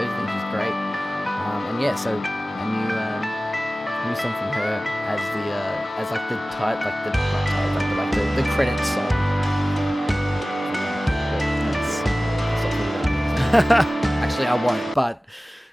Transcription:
Already playing: overdriven electric guitar G2 D3 G3 B3 D4 G4, clean electric guitar D5
0.26 overdriven electric guitar G2 D3 G3 B3 D4 G4, clean electric guitar E5
0.60 overdriven electric guitar G2 D3 G3 B3 D4 G4, clean electric guitar D5
0.92 overdriven electric guitar G2 D3 G3 B3 D4 G4, clean electric guitar D5
1.24 overdriven electric guitar G2 D3 G3 B3 D4 G4, clean electric guitar B4
1.58 overdriven electric guitar G2 D3 G3 B3 D4 G4
1.91 overdriven electric guitar G2 D3 G3 B3 D4 G4
2.23 overdriven electric guitar G2 D3 G3 B3 D4 G4, clean electric guitar G5
2.56 overdriven electric guitar G2 D3 G3 B3 D4 G4
2.88 overdriven electric guitar G2 D3 G3 B3 D4 G4, clean electric guitar G5
3.21 overdriven electric guitar D3 A3 E4 A4, clean electric guitar A5
3.54 overdriven electric guitar D3 A3 E4 A4, clean electric guitar E5
3.87 overdriven electric guitar D3 A3 E4 A4, clean electric guitar D5
4.19 overdriven electric guitar D3 A3 E4 A4, clean electric guitar E5
4.52 overdriven electric guitar D3 A3 E4 A4, clean electric guitar F#5
4.85 overdriven electric guitar D3 A3 E4 A4, clean electric guitar E5
5.18 overdriven electric guitar D3 A3 E4 A4, clean electric guitar E5
5.50 overdriven electric guitar D3 A3 E4 A4
5.84 overdriven electric guitar D3 A3 E4 A4
6.16 overdriven electric guitar D3 A3 E4 A4, clean electric guitar F#5
6.48 overdriven electric guitar D3 A3 E4 A4
6.81 overdriven electric guitar D3 A3 E4 A4, clean electric guitar F#5
7.13 picked electric bass G1, overdriven electric guitar G2 D3 G3 B3 D4 G4, clean electric guitar G5, kick, crash
7.46 overdriven electric guitar G2 D3 G3 B3 D4 G4, clean electric guitar E5, ride
7.79 overdriven electric guitar G2 D3 G3 B3 D4 G4, clean electric guitar D5, ride
8.11 picked electric bass D2, overdriven electric guitar G2 D3 G3 B3 D4 G4, clean electric guitar E5, kick, snare, ride
8.44 overdriven electric guitar G2 D3 G3 B3 D4 G4, clean electric guitar D5, ride
8.76 overdriven electric guitar G2 D3 G3 B3 D4 G4, clean electric guitar D5, ride
9.10 picked electric bass G1, overdriven electric guitar G2 D3 G3 B3 D4 G4, clean electric guitar B4, kick, ride
9.42 overdriven electric guitar G2 D3 G3 B3 D4 G4, ride
9.75 overdriven electric guitar G2 D3 G3 B3 D4 G4, ride
10.08 picked electric bass G1, overdriven electric guitar G2 D3 G3 B3 D4 G4, clean electric guitar F#5, kick, snare, ride
10.40 overdriven electric guitar G2 D3 G3 B3 D4 G4, ride
10.74 overdriven electric guitar G2 D3 G3 B3 D4 G4, clean electric guitar F#5, ride
11.07 picked electric bass D2, overdriven electric guitar D3 E3 A3 D4 E4 A4, clean electric guitar G5, kick, crash
11.39 overdriven electric guitar D3 E3 A3 D4 E4 A4, clean electric guitar E5, ride
11.73 overdriven electric guitar D3 E3 A3 D4 E4 A4, clean electric guitar D5, ride
12.06 picked electric bass A1, overdriven electric guitar D3 E3 A3 D4 E4 A4, clean electric guitar E5, kick, snare, ride
12.38 overdriven electric guitar D3 E3 A3 D4 E4 A4, ride
12.71 overdriven electric guitar D3 E3 A3 D4 E4 A4, ride
13.04 picked electric bass D2, overdriven electric guitar D3 E3 A3 D4 E4 A4, clean electric guitar D5, kick, ride
13.37 overdriven electric guitar D3 E3 A3 D4 E4 A4, ride
13.70 overdriven electric guitar D3 E3 A3 D4 E4 A4, ride
14.03 picked electric bass D2, overdriven electric guitar D3 E3 A3 D4 E4 A4, clean electric guitar A4, snare, ride
14.36 overdriven electric guitar D3 E3 A3 D4 E4 A4, ride
14.68 overdriven electric guitar D3 E3 A3 D4 E4 A4, ride

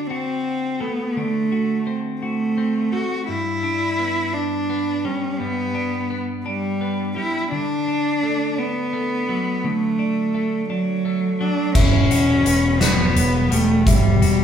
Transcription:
Already playing: clean electric guitar D3
0.10 cello C4, clean electric guitar F#4
0.80 clean electric guitar A3, cello B3
1.16 clean electric guitar D3, cello A3
1.52 clean electric guitar F#4
1.87 clean electric guitar C4
2.22 cello A3, clean electric guitar F#4
2.58 clean electric guitar C4
2.92 clean electric guitar A3, cello F#4
3.28 clean electric guitar G2, cello E4
3.63 clean electric guitar D4
3.99 clean electric guitar B3
4.33 cello D4
4.70 clean electric guitar B3
5.05 clean electric guitar G3, cello C#4
5.39 clean electric guitar G2, cello B3
5.75 clean electric guitar D4
6.10 clean electric guitar B3
6.46 cello G3, clean electric guitar D4
6.81 clean electric guitar B3
7.16 clean electric guitar G3, cello E4
7.52 clean electric guitar D3, cello D4
7.87 clean electric guitar D4
8.23 clean electric guitar A3
8.58 cello B3, clean electric guitar D4
8.93 clean electric guitar A3
9.29 clean electric guitar F#3
9.64 clean electric guitar D3, cello A3
9.99 clean electric guitar D4
10.35 clean electric guitar A3
10.70 cello F#3, clean electric guitar D4
11.05 clean electric guitar A3
11.41 clean electric guitar F#3, cello D4
11.75 picked electric bass E1, clean electric guitar E3, cello C#4, felt piano E5, kick, crash
12.10 picked electric bass E1, clean electric guitar F#4, closed hi-hat
12.45 picked electric bass E1, clean electric guitar B3, closed hi-hat
12.81 cello B3, clean electric guitar F#4, felt piano D5, snare, closed hi-hat
13.16 picked electric bass E1, clean electric guitar B3, felt piano C#5, closed hi-hat
13.51 picked electric bass E1, clean electric guitar G3, cello A3, closed hi-hat
13.86 picked electric bass E1, clean electric guitar E3, cello G3, felt piano E5, kick, closed hi-hat
14.22 picked electric bass E1, clean electric guitar F#4, closed hi-hat

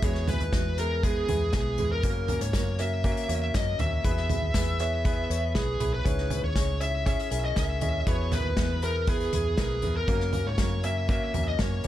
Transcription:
0.02 fingered electric bass E2, grand piano B2 G#3 B3 E4 G#4, lead electric guitar C#5, kick, closed hi-hat
0.15 snare
0.28 grand piano G#3 B3 E4 G#4, lead electric guitar B4, closed hi-hat, floor tom
0.40 fingered electric bass D#2, closed hi-hat
0.52 fingered electric bass E2, grand piano G#3 B3 E4 F#4, kick, snare, closed hi-hat
0.78 grand piano G#3 B3 E4 G#4, lead electric guitar A#4, closed hi-hat
1.03 grand piano G#3 B3 E4 G#4, lead electric guitar G#4, kick, closed hi-hat
1.28 fingered electric bass E2, grand piano G#3 B3 E4 G#4, closed hi-hat, floor tom
1.53 fingered electric bass B1, grand piano G#3 B3 E4 G#4, lead electric guitar G#4, kick, snare, closed hi-hat
1.78 fingered electric bass E2, grand piano G#3 B3 E4 G#4, closed hi-hat, floor tom
1.92 lead electric guitar A#4
2.03 fingered electric bass F#2, grand piano C#3 A#3 C#4 F#4 A#4, kick, closed hi-hat
2.28 grand piano A#3 C#4 F#4 A#4, closed hi-hat, floor tom
2.41 fingered electric bass G#2, lead electric guitar C#5, closed hi-hat
2.53 fingered electric bass F#2, grand piano A#3 C#4 F#4 A#4, kick, snare, closed hi-hat
2.79 grand piano A#3 C#4 F#4 A#4, lead electric guitar E5, closed hi-hat
3.04 grand piano A#3 C#4 F#4 A#4, kick, closed hi-hat
3.17 closed hi-hat
3.28 fingered electric bass E2, grand piano A#3 C#4 F#4 C#5, closed hi-hat
3.42 lead electric guitar E5
3.54 fingered electric bass F#2, grand piano A#3 C#4 F#4 C#5, lead electric guitar D#5, kick, snare, closed hi-hat
3.79 fingered electric bass D#2, grand piano A#3 C#4 F#4 A#4, lead electric guitar E5, closed hi-hat, floor tom
4.04 fingered electric bass E2, grand piano B2 B3 E4 G#4 B4, kick, closed hi-hat
4.17 snare
4.29 grand piano B3 E4 G#4 B4, closed hi-hat, floor tom
4.42 fingered electric bass D#2
4.54 fingered electric bass E2, grand piano B3 E4 G#4 B4, kick, snare, closed hi-hat
4.79 grand piano B3 E4 G#4 C#5, lead electric guitar E5, closed hi-hat
5.05 grand piano B3 E4 G#4 B4, kick, closed hi-hat
5.30 fingered electric bass E2, grand piano B3 E4 G#4 C#5, closed hi-hat
5.55 fingered electric bass B1, grand piano B3 E4 G#4 B4, lead electric guitar G#4, kick, snare, closed hi-hat
5.80 fingered electric bass B1, grand piano B3 E4 G#4 B4, closed hi-hat, floor tom
5.94 lead electric guitar B4
6.05 fingered electric bass C#2, grand piano G#2 C#4 E4 G#4 C#5, kick, closed hi-hat
6.18 snare
6.30 grand piano C#4 E4 G#4 C#5, closed hi-hat, floor tom
6.43 fingered electric bass D#2, lead electric guitar C#5
6.55 fingered electric bass C#2, grand piano C#4 E4 G#4 C#5, kick, snare, closed hi-hat
6.80 grand piano C#4 E4 G#4 C#5, lead electric guitar E5, closed hi-hat
7.06 grand piano C#4 E4 G#4 C#5, lead electric guitar E5, kick, closed hi-hat
7.19 closed hi-hat
7.31 fingered electric bass B1, grand piano C#4 E4 G#4 A#4, closed hi-hat
7.45 lead electric guitar D#5
7.56 fingered electric bass C#2, grand piano C#4 E4 G#4 A#4, lead electric guitar E5, kick, snare, closed hi-hat
7.81 fingered electric bass D#2, grand piano C#4 E4 G#4 D#5, closed hi-hat, floor tom
8.07 fingered electric bass E2, grand piano B2 B3 E4 G#4 B4, lead electric guitar C#5, kick, closed hi-hat
8.32 grand piano B3 E4 G#4 A#4, lead electric guitar B4, closed hi-hat, floor tom
8.44 fingered electric bass D#2
8.57 fingered electric bass E2, grand piano B3 E4 G#4 B4, kick, snare, closed hi-hat
8.82 grand piano B3 E4 G#4 B4, lead electric guitar A#4, closed hi-hat
9.07 grand piano B3 E4 G#4 B4, lead electric guitar G#4, kick, closed hi-hat
9.21 closed hi-hat
9.33 fingered electric bass E2, grand piano B3 E4 G#4 B4, closed hi-hat, floor tom
9.57 fingered electric bass B1, grand piano B3 E4 G#4 A#4, lead electric guitar G#4, kick, snare, closed hi-hat
9.82 fingered electric bass E2, grand piano B3 E4 G#4 A#4, closed hi-hat, floor tom
9.97 lead electric guitar A#4
10.08 fingered electric bass F#2, grand piano C#3 A#3 C#4 F#4 A#4, kick, closed hi-hat
10.20 snare
10.33 grand piano A#3 C#4 F#4 A#4, closed hi-hat, floor tom
10.46 fingered electric bass G#2, lead electric guitar C#5
10.58 fingered electric bass F#2, grand piano A#3 C#4 F#4 A#4, kick, snare, closed hi-hat
10.83 grand piano A#3 C#4 F#4 A#4, lead electric guitar E5, closed hi-hat
11.09 grand piano A#3 C#4 F#4 A#4, lead electric guitar E5, kick, closed hi-hat
11.34 fingered electric bass E2, grand piano A#3 C#4 F#4 A#4, closed hi-hat, floor tom
11.48 lead electric guitar D#5
11.59 fingered electric bass F#2, grand piano A#3 C#4 F#4 A#4, lead electric guitar C#5, kick, snare, closed hi-hat
11.84 grand piano C#4, closed hi-hat

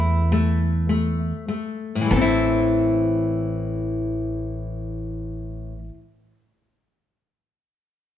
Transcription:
Already playing: upright bass E2, nylon-string guitar A3, bouzouki E4
0.32 nylon-string guitar A3
0.89 nylon-string guitar A3
1.48 nylon-string guitar A3
1.95 nylon-string guitar A2
2.01 nylon-string guitar E3
2.06 nylon-string guitar A3
2.11 upright bass A1, nylon-string guitar B3, bouzouki A4
2.16 nylon-string guitar C4
2.21 nylon-string guitar E4

